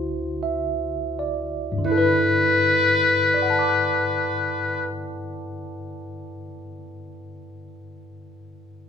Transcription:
0.00 1.83 D2 soft
0.00 1.77 D3 soft
0.00 1.84 E4 soft
0.00 1.87 F#4 soft
0.00 1.89 C5 soft
0.43 1.57 E5 soft
1.19 2.23 D5 soft
1.72 4.78 G2 medium
1.78 4.85 D3 soft
1.85 4.91 E4 soft
1.85 4.89 B4 medium
1.91 4.98 A4 soft
1.98 5.04 B4 medium
3.34 6.36 D5 soft
3.42 6.45 F#5 soft
3.50 6.52 A5 soft
3.59 6.61 D6 soft
3.69 6.71 F#6 soft

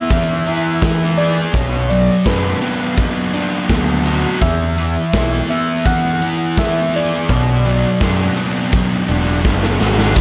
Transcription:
0.00 0.82 B3 medium
0.00 0.46 E4 medium
0.00 1.19 E5 loud
0.10 1.54 E3 medium
0.10 kick loud
0.10 closed hi-hat medium
0.46 1.54 E4 medium
0.46 closed hi-hat medium
0.82 1.36 E3 medium
0.82 2.61 B3 medium
0.82 kick loud
0.82 snare loud
0.82 closed hi-hat medium
1.18 1.54 G#4 medium
1.18 1.56 D5 medium
1.18 closed hi-hat medium
1.54 2.08 B1 loud
1.54 3.34 B2 medium
1.54 1.91 C#5 medium
1.54 kick loud
1.54 closed hi-hat medium
1.90 2.96 F#3 medium
1.90 2.28 D5 medium
1.90 closed hi-hat medium
2.26 2.53 F#2 medium
2.26 3.33 D4 medium
2.26 2.98 B4 medium
2.26 kick loud
2.26 snare medium
2.26 closed hi-hat medium
2.62 3.69 B3 medium
2.62 closed hi-hat medium
2.97 4.41 F#3 medium
2.97 kick loud
2.97 closed hi-hat medium
3.34 4.42 D4 medium
3.34 closed hi-hat medium
3.69 4.24 D2 loud
3.69 5.49 B3 medium
3.69 kick loud
3.69 snare loud
3.69 closed hi-hat medium
4.06 4.42 F#4 medium
4.06 closed hi-hat medium
4.42 4.96 E2 loud
4.42 4.76 E3 medium
4.42 5.46 E5 loud
4.42 kick medium
4.42 closed hi-hat medium
4.78 5.84 E3 medium
4.78 closed hi-hat medium
5.13 5.41 B1 medium
5.13 6.20 E4 medium
5.13 kick medium
5.13 snare loud
5.13 closed hi-hat medium
5.49 6.57 B3 medium
5.49 5.88 E5 loud
5.49 closed hi-hat medium
5.85 7.29 E3 medium
5.85 6.60 F#5 loud
5.85 kick loud
5.85 closed hi-hat medium
6.05 snare soft
6.22 7.29 E4 medium
6.22 closed hi-hat medium
6.58 7.12 E3 medium
6.58 7.30 B3 medium
6.58 6.98 E5 medium
6.58 kick loud
6.58 snare loud
6.58 closed hi-hat medium
6.94 7.30 G#4 medium
6.94 9.46 D5 loud
6.94 closed hi-hat medium
7.29 7.84 B1 loud
7.29 9.09 B2 medium
7.29 kick loud
7.29 closed hi-hat medium
7.65 8.72 F#3 medium
7.65 closed hi-hat medium
8.01 8.28 F#2 medium
8.01 9.07 D4 medium
8.01 kick loud
8.01 snare loud
8.01 closed hi-hat medium
8.37 9.44 B3 medium
8.37 closed hi-hat medium
8.72 10.15 F#3 medium
8.72 kick loud
8.72 closed hi-hat medium
9.09 9.42 E1 medium
9.09 10.17 D4 medium
9.09 closed hi-hat medium
9.45 9.77 F#1 medium
9.45 10.16 B3 medium
9.45 kick loud
9.45 snare medium
9.63 snare medium
9.80 10.13 G#1 medium
9.80 10.17 F#4 medium
9.80 snare medium
9.99 snare medium
10.15 10.20 A1 loud
10.15 10.20 A2 medium
10.15 10.20 E3 medium
10.15 kick loud
10.15 crash loud

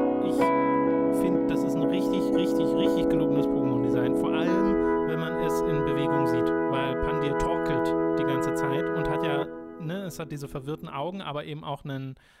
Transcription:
0.00 0.35 B1 medium
0.00 0.35 B2 soft
0.00 0.36 B2 medium
0.00 4.44 B3 soft
0.00 0.36 C#4 soft
0.00 0.38 C#4 medium
0.00 0.36 D#4 medium
0.00 0.41 D#4 medium
0.00 0.41 F#4 medium
0.00 0.44 F#4 medium
0.00 0.40 B4 medium
0.00 0.41 C#5 medium
0.38 4.43 C#2 soft
0.38 4.43 C#3 soft
0.38 4.43 G#3 soft
0.38 0.83 C#4 medium
0.38 4.43 E4 medium
0.38 0.84 E4 medium
0.38 3.34 E4 medium
0.38 0.84 B4 medium
0.85 1.31 C#4 medium
0.85 1.32 E4 soft
0.85 1.32 B4 medium
1.33 1.80 C#4 medium
1.33 1.80 E4 soft
1.33 1.81 B4 soft
1.82 2.30 C#4 medium
1.82 2.30 E4 medium
1.82 2.31 B4 medium
2.33 2.82 C#4 medium
2.33 2.82 E4 medium
2.33 2.83 B4 medium
2.84 3.34 C#4 medium
2.84 3.35 E4 medium
2.84 3.35 B4 medium
3.37 3.88 C#4 medium
3.37 3.89 E4 soft
3.37 3.89 G#4 medium
3.92 4.44 C#4 soft
3.92 4.45 E4 soft
3.92 4.45 B4 medium
4.44 9.42 E3 soft
4.44 9.39 B3 soft
4.44 9.43 E4 soft
4.44 9.42 G#4 soft
4.44 9.43 B4 soft
4.48 9.43 E2 soft
4.48 9.47 G#4 medium

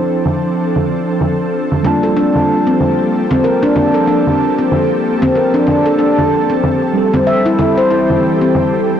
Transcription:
0.00 1.81 F3 medium
0.00 6.92 F3 medium
0.00 6.91 C4 medium
0.00 1.82 D4 medium
0.00 8.99 A4 medium
0.00 1.83 C5 medium
0.12 shaker soft
0.26 low conga medium
0.26 shaker medium
0.44 closed hi-hat soft
0.57 closed hi-hat soft
0.57 shaker soft
0.76 low conga medium
0.76 shaker soft
0.89 closed hi-hat soft
0.89 shaker medium
1.08 closed hi-hat soft
1.08 shaker soft
1.21 low conga medium
1.21 shaker soft
1.53 closed hi-hat soft
1.53 shaker medium
1.72 closed hi-hat soft
1.72 low conga medium
1.72 shaker soft
1.83 6.91 G3 medium
1.83 6.92 A#3 medium
1.83 6.92 C4 medium
1.83 2.03 D4 medium
1.83 6.93 F4 medium
1.83 6.91 G4 medium
1.83 6.93 A5 medium
1.83 closed hi-hat soft
1.83 low conga medium
1.83 shaker soft
2.03 2.16 A4 medium
2.03 shaker soft
2.17 2.35 D4 medium
2.35 closed hi-hat soft
2.35 low conga medium
2.35 shaker soft
2.49 closed hi-hat soft
2.49 shaker soft
2.67 3.29 C4 medium
2.67 shaker soft
2.81 low conga medium
2.81 shaker medium
2.99 closed hi-hat soft
3.12 closed hi-hat soft
3.12 shaker soft
3.31 3.43 C4 medium
3.31 low conga medium
3.31 shaker soft
3.44 3.55 A#4 medium
3.44 closed hi-hat soft
3.44 shaker medium
3.63 3.75 D4 medium
3.63 closed hi-hat soft
3.63 shaker soft
3.76 3.94 D4 medium
3.76 low conga medium
3.76 shaker soft
3.94 4.07 A4 medium
4.07 4.26 D4 medium
4.07 closed hi-hat soft
4.27 closed hi-hat soft
4.27 low conga medium
4.27 shaker soft
4.40 closed hi-hat soft
4.40 shaker soft
4.59 5.21 C4 medium
4.72 low conga medium
4.72 shaker medium
4.91 closed hi-hat soft
5.04 closed hi-hat soft
5.04 shaker soft
5.22 5.34 C4 medium
5.22 low conga medium
5.22 shaker soft
5.35 5.46 A#4 medium
5.35 shaker medium
5.54 5.66 D4 medium
5.54 closed hi-hat soft
5.67 5.85 D4 medium
5.67 closed hi-hat soft
5.67 low conga medium
5.67 shaker soft
5.86 5.99 A4 medium
5.99 6.17 D4 medium
5.99 closed hi-hat soft
5.99 shaker medium
6.19 closed hi-hat soft
6.19 low conga medium
6.19 shaker soft
6.32 shaker soft
6.50 6.95 C4 medium
6.64 closed hi-hat soft
6.64 low conga medium
6.64 shaker medium
6.82 closed hi-hat soft
6.82 shaker soft
6.93 8.99 E3 medium
6.93 8.99 G3 medium
6.93 8.99 C4 medium
6.93 8.99 G4 medium
6.93 closed hi-hat soft
6.93 shaker soft
6.98 8.99 A4 medium
7.14 7.26 C4 medium
7.14 low conga medium
7.14 shaker soft
7.27 7.38 E5 medium
7.27 shaker medium
7.46 7.57 E4 medium
7.46 closed hi-hat soft
7.59 7.77 E4 medium
7.59 closed hi-hat soft
7.59 low conga medium
7.59 shaker soft
7.78 7.90 C5 medium
7.78 shaker soft
7.91 8.09 E4 medium
7.91 shaker medium
8.10 closed hi-hat soft
8.10 low conga medium
8.10 shaker soft
8.23 closed hi-hat soft
8.23 shaker soft
8.41 8.99 C4 medium
8.41 shaker soft
8.55 closed hi-hat medium
8.55 low conga medium
8.55 shaker medium
8.74 closed hi-hat soft
8.87 shaker soft

